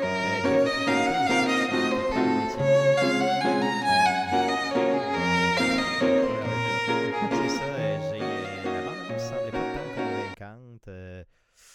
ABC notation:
X:1
M:3/4
L:1/16
Q:1/4=140
K:Bbm
V:1 name="Violin"
B4 d2 e2 f2 g2 | f2 e2 e2 c2 =A3 z | d4 f2 g2 a2 b2 | a2 g2 g2 e2 d2 A2 |
B4 f2 e2 d2 c2 | B6 A2 B4 | [K:Ebm] d4 e2 f2 e4 | d4 B2 c2 B4 |]
V:2 name="Hollow-body jazz guitar"
G,,4 [B,DEGB]2 z2 [B,DEGB]2 z2 | [B,CEFB]4 [=A,CEFG]2 z2 [A,CEFG]2 z2 | D,4 [A,CDFA]2 z2 [A,CDFA]2 z2 | G,,4 [B,DFGB]2 z2 [B,DFGB]2 z2 |
F,,4 [B,CEFB]2 z2 [B,CEFB]2 z2 | B,,4 [B,DFAB]2 z2 [B,DFAB]2 z2 | [K:Ebm] E,4 [B,DEG]2 z2 [B,DEG]2 z2 | B,,4 [B,DEG]2 z2 [B,DEG]2 z2 |]